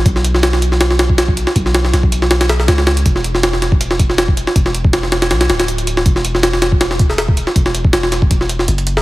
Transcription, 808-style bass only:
X:1
M:4/4
L:1/8
Q:"Swing 16ths" 1/4=160
K:Clyd
V:1 name="808-style bass" clef=bass
B,,,6- B,,, z | B,,,2 B,,,4 ^C,,2 | E,,,6- E,,, z | E,,,2 E,,,2 B,,, D,,,3 |
E,,,6- E,,, z | E,,,2 E,,,4 F,,,2 |]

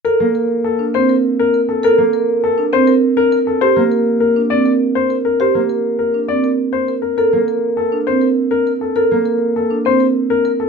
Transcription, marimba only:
X:1
M:3/4
L:1/16
Q:1/4=101
K:Bb
V:1 name="Marimba"
A z B z2 D C B z2 B z | A z B z2 D C B z2 B z | G z B z2 D C B z2 B z | G z B z2 D C B z2 B z |
A z B z2 D C B z2 B z | A z B z2 D C B z2 B z |]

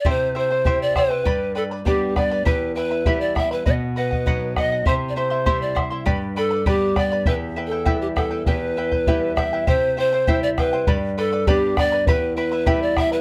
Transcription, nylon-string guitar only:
X:1
M:2/4
L:1/8
Q:1/4=100
K:Clyd
V:1 name="Nylon-string guitar"
C,2 [CEG]2 | G,,2 [G,B,D]2 | E,,2 [G,B,E]2 | B,,2 [F,B,^D]2 |
C,2 [G,CE]2 | G,,2 [G,B,D]2 | E,,2 [G,B,E]2 | E,,2 [G,B,E]2 |
C,2 [G,CE]2 | G,,2 [G,B,D]2 | E,,2 [G,B,E]2 |]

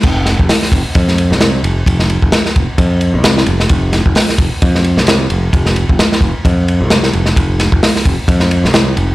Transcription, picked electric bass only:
X:1
M:4/4
L:1/16
Q:"Swing 16ths" 1/4=131
K:Cm
V:1 name="Picked electric bass" clef=bass
F,,,3 F,,, z2 F,,, z F,,3 C,,3 F,,,2 | F,,,3 F,,, z2 F,,, z F,,3 C,,3 F,,,2 | F,,,3 F,,, z2 F,,, z F,,3 C,,3 F,,,2 | F,,,3 F,,, z2 F,,, z F,,3 C,,3 F,,,2 |
F,,,3 F,,, z2 F,,, z F,,3 C,,3 F,,,2 |]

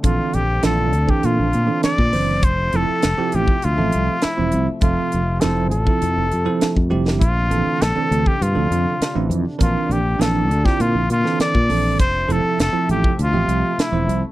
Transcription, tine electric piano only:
X:1
M:4/4
L:1/16
Q:1/4=100
K:Bblyd
V:1 name="Tine electric piano"
[E,CDA]3 z [E,CDF]2 z [E,CDA]3 z [E,CDA]2 z [E,CDc]2 | z2 [F,CEA]2 z [F,CEG]3 z [F,CAe]3 z [F,CEc]2 z | [F,CAe]3 z [F,CEc]2 z [F,CEA]3 z [F,CEA]2 z [F,CEG]2 | z2 [E,CDA]2 z [E,CDA]3 z [F,CDA]3 z [E,CDE]2 z |
[E,CDB]3 z [E,CDA]2 z [CDEF]3 z [E,CDA]2 z [E,CDA]2 | z2 [F,CEA]2 z [F,CEA]3 z [F,CGe]3 z [F,CEc]2 z |]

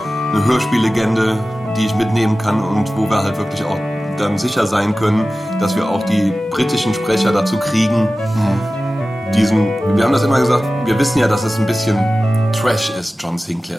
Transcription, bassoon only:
X:1
M:6/8
L:1/8
Q:3/8=74
K:Amix
V:1 name="Bassoon"
A,3 A,3 | A,3 A,3 | A,4- A, z | E6 |
F3 D3 | E3 E3 | D3 B,3 | C3 C3 |]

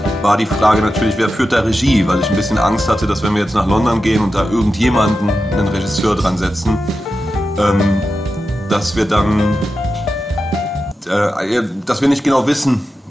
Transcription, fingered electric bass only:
X:1
M:4/4
L:1/16
Q:1/4=132
K:Ddor
V:1 name="Fingered electric bass" clef=bass
E,,,2 z2 E,,,2 E,,,2 E,,,2 z6 | D,,3 D,, B,,,2 A,,,2 E,,2 D,,3 z B,,, ^C,, | D,,3 D,, B,,,2 A,,,2 E,,2 D,,3 z B,,, ^C,, | D,,3 D,, B,,,2 A,,,2 E,,2 D,,3 z B,,, _E,, |
E,,3 F,, E,,2 E,,2 z E, B,, G,, z E,, E,2 | D,,3 D,, B,,,2 A,,,2 z2 E,,3 z D,, ^C,, |]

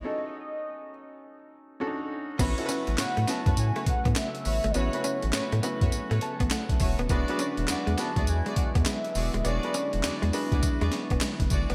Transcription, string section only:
X:1
M:4/4
L:1/16
Q:"Swing 16ths" 1/4=102
K:Alyd
V:1 name="String section"
z16 | [FBc]2 z2 [FBc] z2 [FBc] z [FBc] z4 [FBc] z | [FBc]2 z2 [FBc] z2 [FBc] z [FBc] z4 [FBc] z | [FG=d]2 z2 [FGd] z2 [FGd] z [FGd] z4 [FGd] z |
[FG=d]2 z2 [FGd] z2 [FGd] z [FGd] z4 [FGd] z |]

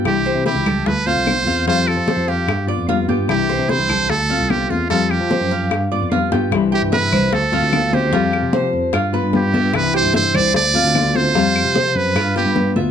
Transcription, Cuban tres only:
X:1
M:4/4
L:1/8
Q:1/4=149
K:C
V:1 name="Cuban tres"
G c E A2 F2 f | F2 c f2 d F G- | G c E A2 F2 f | F2 c f2 d F G |
z G e c2 F2 c | F2 c2 F B2 e- | e G e c2 F2 c | F2 c2 F B2 e |]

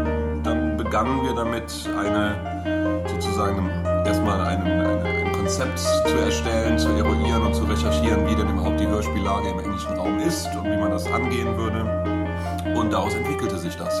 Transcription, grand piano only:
X:1
M:5/4
L:1/8
Q:1/4=150
K:Fdor
V:1 name="Grand piano"
B z g z c G z d z e | A z f z c G z d z e | A z f z c G z d z e | B z g z c G z d z e |
B z g z c G z d z e | A z f z c G z d z e | A z f z c G z d z e |]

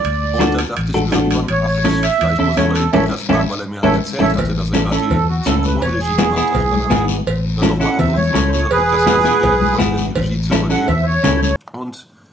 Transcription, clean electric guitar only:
X:1
M:4/4
L:1/8
Q:1/4=166
K:A
V:1 name="Clean electric guitar"
z2 [DFA] z2 [DFA] [DFA] z | z2 [CEA] z2 [CEA] [CEA] z | [CEA] z [CEA] z2 [CEA] z [CEA] | z2 [CEA] [CEA] z2 [CEA] z |
z2 [B,EG] [B,EG] z2 [B,EG] z | z2 [CEA] [CEA] z2 [CEA] z | z2 [B,EG] [B,EG] z2 [B,EG] z | z2 [CEA] [CEA] z2 [CEA] z |]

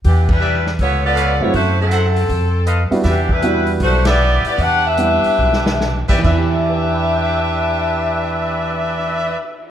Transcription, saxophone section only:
X:1
M:4/4
L:1/8
Q:"Swing" 1/4=152
K:Em
V:1 name="Saxophone section"
[E,B,DG] [G,DEB]2 z [B,^EA^c] [B,EAd]2 [B,EAc] | [A,EFc] [F,CEA]6 z | [E,B,DG] [G,DEB]2 z [A,DFc] [B,EGd]2 [B,EGd] | [DGBf] [DGBe]6 z |
[DGBe]8- | [DGBe]8 |]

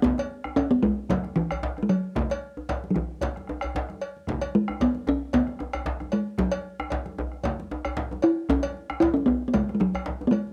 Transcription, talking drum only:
X:1
M:4/4
L:1/16
Q:"Swing 16ths" 1/4=114
K:E
V:1 name="Talking drum" clef=bass
B,4 C B, G,2 F,2 E,3- E,/2 G,/2 F,2- | F,4- F,3/2 F,/2 E,8 z2 | z2 G,2 B,2 C2 B,6 G,2 | F,8 z6 E2 |
C4 E C B,3/2 B,/2 G,3/2 G,/2 F,3- F,/2 B,/2 G,2 |]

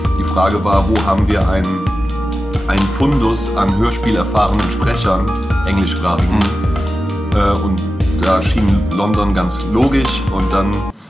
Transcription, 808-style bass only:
X:1
M:4/4
L:1/16
Q:1/4=132
K:Eb
V:1 name="808-style bass" clef=bass
E,,4 F,,2 E,,2 D,, E,, E,,2 E,,2 z2 | B,,,6 B,,,4 B,,,6 | B,,,6 B,,,4 B,,2 B,,,3 D,, | E,,6 E,,4 E,,3 G,,3/2 E,,3/2 |
E,,4 F,,2 E,,2 D,, E,, E,,2 E,,2 z2 | B,,,6 B,,,4 B,,,6 |]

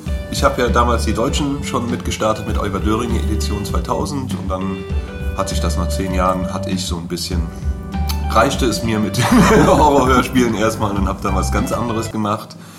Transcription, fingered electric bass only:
X:1
M:4/4
L:1/16
Q:"Swing 16ths" 1/4=99
K:Em
V:1 name="Fingered electric bass" clef=bass
E,,4 D,,3 E,3 G,,2 z E,,3 | E,,4 D,,3 E,3 G,,2 z E,,3 | E,,4 D,,3 E,3 G,,2 z E,,3 | E,,4 D,,3 E,3 G,,2 z B,,,3 |
A,,,4 G,,,3 A,,3 C,,2 z G,,,3 |]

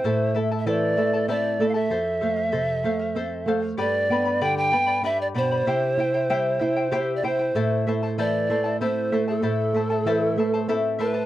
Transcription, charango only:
X:1
M:3/4
L:1/16
Q:1/4=96
K:Am
V:1 name="Charango"
[EAcea]2 [EAea] [EAa] [EAcea]2 [EAea] [EAa] [EAcea]2 [EAea] [EAa] | [Ac]2 [Acf] [cf] [Ac]2 [Acf] [cf] [Ac]2 [Acf] [cf] | [GBdgb]2 [Bdgb] [Bdb] [GBdgb]2 [Bdgb] [Bdb] [GBdgb]2 [Bdgb] [Bdb] | [EGceg]2 [Eceg] [Ecg] [EGceg]2 [Eceg] [Ecg] [EGceg]2 [Eceg] [Ecg] |
[EAcea]2 [Ecea] [Eca] [EAcea]2 [Ecea] [Eca] [EAcea]2 [Ecea] [Eca] | [EAcea]2 [Ecea] [Eca] [EAcea]2 [Ecea] [Eca] [EAcea]2 [Ecea] [Eca] |]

